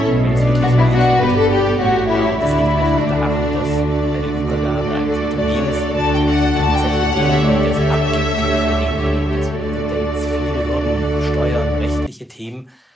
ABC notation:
X:1
M:4/4
L:1/16
Q:1/4=100
K:D
V:1 name="Violin section"
z2 d4 d2 d2 d2 c2 c2 | d2 d4 d4 d4 d2 | z4 d c d2 a g f2 a g f2- | f e d2 e8- e2 z2 |
d16 |]
V:2 name="Violin section"
z4 F E F2 B A G2 F2 E2 | E4 D8 z4 | [Ad]2 [Ad]2 [Ad]2 [Ad]2 [Ad]2 [Ad]2 [Ad]2 [Ad]2 | [Ac]2 [Ac]2 [Ac]2 [Ac]2 [Ac]2 [Ac]2 [Ac]2 [Ac]2 |
[Ad]16 |]
V:3 name="Viola section"
z2 [B,D]4 [B,D]2 [B,G]2 [B,G]2 [A,G]2 [A,G]2 | [A,F]2 [A,F]4 [A,F]4 [A,F]4 [A,F]2 | [A,F]2 [A,F]2 [A,F]2 [A,F]2 [A,F]2 [A,F]2 [A,F]2 [A,F]2 | [A,G]2 [A,G]2 [A,G]2 [A,G]2 [A,G]2 [A,G]2 [A,G]2 [A,G]2 |
[A,F]16 |]
V:4 name="Cello section" clef=bass
B,,4 B,,4 G,,4 A,,4 | D,4 D,4 D,4 D,4 | D,4 D,4 D,4 D,4 | D,4 D,4 D,4 D,4 |
D,16 |]
V:5 name="Double bass section" clef=bass
B,,,4 B,,,4 G,,,4 A,,,4 | D,,4 D,,4 D,,4 D,,4 | D,,4 D,,4 D,,4 D,,4 | D,,4 D,,4 D,,4 D,,4 |
D,,16 |]